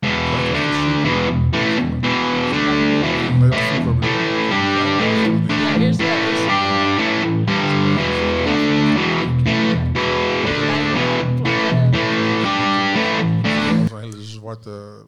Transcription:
\new Staff \with { instrumentName = "Distorted electric guitar" } { \clef bass \time 4/4 \key a \major \tempo 4 = 121 <e, b, e>4 <d a d'>4 <e, b, e>8 <e, b,>8 <a, e a>8 <e, b,>8 | <e, b, e>4 <d a d'>4 <e, b, e>8 <e, b,>8 <a, e a>8 <e, b,>8 | <a, e a>4 <g d' g'>4 <a, e a>8 <a, e>8 <d a d'>8 <a, e>8 | <a, e a>4 <g d' g'>4 <a, e a>8 <a, e>8 <g, d g>4 |
<e, b, e>4 <d a d'>4 <e, b, e>8 <e, b,>8 <a, e a>8 <e, b,>8 | <e, b, e>4 <d a d'>4 <e, b, e>8 <e, b,>8 <a, e a>8 <e, b,>8 | <a, e a>4 <g d' g'>4 <a, e a>8 <a, e>8 <d a d'>8 <a, e>8 | }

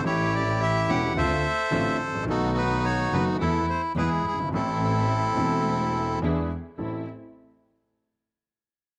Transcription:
<<
  \new Staff \with { instrumentName = "Bandoneon" } { \time 4/4 \key e \phrygian \tempo 4 = 107 << { cis''8 d''8 e''8 fis''8 e''4. r8 | a'8 b'8 cis''8 b'8 a'8 c''8 b'8 gis'8 | a'2. r4 | r1 | } \\ { <e' g'>2 <a' c''>2 | <dis' fis'>2 e'4 <e' gis'>4 | <c' e'>2. r4 | r1 | } >> }
  \new Staff \with { instrumentName = "String section" } { \time 4/4 \key e \phrygian <a cis' g'>4. <a cis' g'>8 <c' d' f'>8 r8 <c' d' f'>8 r8 | <a b dis'>4. <a b dis'>8 <a b e'>8 r8 <gis b e'>8 r8 | <a c' e'>4. <a c' e'>4. <gis d' e'>8 r8 | <a c' e'>8 r2. r8 | }
  \new Staff \with { instrumentName = "Grand piano" } { \clef bass \time 4/4 \key e \phrygian <a,, a, e a cis' g'>4. <e,, e, e a cis' g'>8 <d, d a c' f'>8 r8 <a,, a, d a c' f'>8 r32 gis,,32 a,,32 bes,,32 | <b,, b, dis a b fis'>4. <fis,, fis, dis a b fis'>8 <e, e a b a'>8 r8 <e, e gis b gis'>8 r32 fis,,32 g,,32 gis,,32 | <a,, a, e a c' a'>4. <e,, e, e a c' a'>4. <e, e b d' gis'>8 r8 | <a,, c' e' a'>8 r2. r8 | }
  \new Staff \with { instrumentName = "Double bass" } { \clef bass \time 4/4 \key e \phrygian a,,4. e,,8 d,8 r8 a,,8 a,,8 | b,,4. fis,,8 e,8 r8 e,8 g,,8 | a,,4. e,,4. e,8 r8 | a,,8 r2. r8 | }
>>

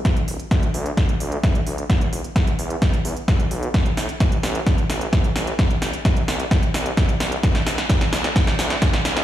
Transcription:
<<
  \new Staff \with { instrumentName = "Detuned saw bass" } { \clef bass \time 4/4 \key d \mixolydian \tempo 4 = 130 d,8 d,,8 d,8 d,8 a,,8 d,8 d,8 d,8 | e,8 e,,8 e,8 e,8 b,,8 e,8 e,8 b,,8 | a,,8 a,8 a,,8 a,,8 e,8 a,,8 a,,8 a,,8 | c,8 g,,8 c,8 c,8 g,,8 c,8 c,8 c,8 |
d,8 d,,8 d,8 d,8 a,,8 d,8 d,8 d,8 | }
  \new DrumStaff \with { instrumentName = "Drums" } \drummode { \time 4/4 <hh bd sn>16 hh16 hho16 hh16 <hh bd sn>16 hh16 hho16 hh16 <hh bd sn>16 hh16 hho16 hh16 <hh bd sn>16 hh16 hho16 hh16 | <hh bd sn>16 hh16 hho16 hh16 <hh bd sn>16 hh16 hho16 hh16 <hh bd sn>16 hh16 hho16 hh16 <hh bd sn>16 hh16 hho16 hh16 | <hh bd sn>16 hh16 <hho sn>16 hh16 <hh bd sn>16 hh16 <hho sn>16 hh16 <hh bd sn>16 hh16 <hho sn>16 hh16 <hh bd sn>16 hh16 <hho sn>16 hh16 | <hh bd sn>16 hh16 <hho sn>16 hh16 <hh bd sn>16 hh16 <hho sn>16 hh16 <hh bd sn>16 hh16 <hho sn>16 hh16 <hh bd sn>16 hh16 <hho sn>16 hh16 |
<hh bd sn>16 <hh sn>16 <hho sn>16 <hh sn>16 <hh bd sn>16 <hh sn>16 <hho sn>16 <hh sn>16 <hh bd sn>16 <hh sn>16 <hho sn>16 <hh sn>16 <hh bd sn>16 <hh sn>16 <hho sn>16 <hh sn>16 | }
>>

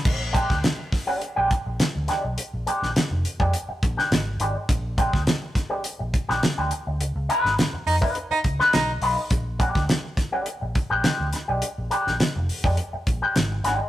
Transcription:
<<
  \new Staff \with { instrumentName = "Baritone saxophone" } { \time 4/4 \key bes \mixolydian \tempo 4 = 104 r1 | r1 | r1 | r4. ees'16 r8 ees'16 r8 ees'8 r8 |
r1 | r1 | }
  \new Staff \with { instrumentName = "Clean electric guitar" } { \time 4/4 \key bes \mixolydian r8 <aes d' g'>16 r4 <aes d' g'>16 r16 <aes d' g'>16 r4 <aes d' g'>16 r16 | r8 <aes d' g'>16 r4 <aes d' g'>16 r8. <aes d' g'>16 r8 <aes d' g'>16 r16 | r8 <aes d' g'>16 r4 <aes d' g'>16 r8. <aes d' g'>16 r16 <aes d' g'>16 r8 | r8 <ees' f' ces''>16 r4 <ees' f' ces''>16 r8. <ees' f' ces''>16 r8 <ees' f' ces''>16 r16 |
r8 <aes d' g'>16 r4 <aes d' g'>16 r8. <aes d' g'>16 <aes d' g'>16 r8 <aes d' g'>16 | r8 <aes d' g'>16 r4 <aes d' g'>16 r8. <aes d' g'>16 r8 <aes d' g'>16 r16 | }
  \new Staff \with { instrumentName = "Fingered electric bass" } { \clef bass \time 4/4 \key bes \mixolydian bes,,8. d,16 r4 r16 bes,,16 r16 bes,,16 r16 d,16 r16 ces,16 | r16 bes,,16 r16 bes,,16 r16 f,,16 r16 f,16 r8 bes,,16 r16 aes,,8 aes,,16 r16 | bes,,8. d,16 r4 r16 bes,,16 r16 bes,,16 r16 d,16 r16 d,16 | des,16 des,16 r16 aes,,16 r8 f,16 r8. des,16 r16 ces,8 ces,16 r16 |
bes,,8. d,16 r4 r16 bes,,16 r16 bes,,16 r16 d,16 r16 ces,16 | r16 bes,,16 r16 bes,,16 r16 f,,16 r16 f,16 r8 bes,,16 r16 aes,,8 aes,,16 r16 | }
  \new DrumStaff \with { instrumentName = "Drums" } \drummode { \time 4/4 <cymc bd>8 <hh bd>16 <bd sn>16 <hh sn>8 <hho bd sn>8 hh8 <hh bd>8 <hh sn>8 <hh sn>8 | hh8 hh16 sn16 <hh sn>8 hh16 bd16 hh8 <hh bd>16 sn16 <hh sn>8 hh8 | <hh bd>8 <hh bd>16 <bd sn>16 <hh sn>8 <hh bd sn>8 hh8 <hh bd>16 sn16 <hh sn>8 hh8 | hh8 hh16 sn16 <hh sn>8 hho16 bd16 hh8 <hh bd>16 sn16 <hh sn>8 hho8 |
<hh bd>8 <hh bd>16 <bd sn>16 <hh sn>8 <hh bd sn>8 hh8 <hh bd>8 <hh sn>8 <hh sn>8 | hh8 hh16 sn16 <hh sn>8 hho16 bd16 hh8 <hh bd>8 <hh sn>8 <hh sn>8 | }
>>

